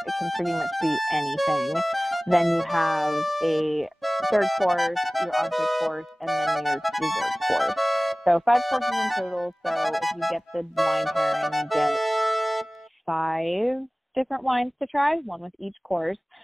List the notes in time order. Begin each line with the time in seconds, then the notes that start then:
0.08 G5
0.35 A5
0.45 F5
0.72 G5
0.81 A5
1.38 C#5
1.75 E5
1.94 G5
2.12 F5
2.31 E5
2.59 C#5
2.69 D5
4.03 C#5 E5
4.22 D5 F#5
4.32 C#5 E5
4.41 E5 G5
4.60 D5 F#5
4.69 F#5 A5
4.78 G5 B5
4.96 F#5 A5
5.04 F#5 A5
5.14 E5 G5
5.33 D#5 F#5
5.42 C#5 E5
5.51 B4 D#5
6.27 D5 F#5
6.47 E5 G#5
6.55 D5 F#5
6.65 F#5 A5
6.84 E5 G#5
6.93 G#5 B5
7.02 A5 C#6
7.20 G5 B5
7.30 G5 B5
7.41 F#5 A5
7.59 E5 G5
7.68 D5 F#5
7.77 C#5 E5
8.54 D5 F#5
8.72 D5 G5
8.81 D5 F#5
8.92 G5 B5
9.10 F#5 A5
9.65 D5 F#5
9.70 E5
9.75 D5 F#5
9.84 E5 G#5
9.93 E5 G#5
10.02 G#5 B5
10.22 E5 G#5
10.77 C#5 E5
11.06 D5 F#5
11.15 C#5 E5
11.33 E5 G5
11.42 D5 F#5
11.52 F#5 A5
11.71 A4 E5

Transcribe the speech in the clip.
It can pretty much be anything. Then you have a third course, your entree course, and then your dessert course. So five courses in total. So if you get the wine pairing, you get five different wines to try, one with each course.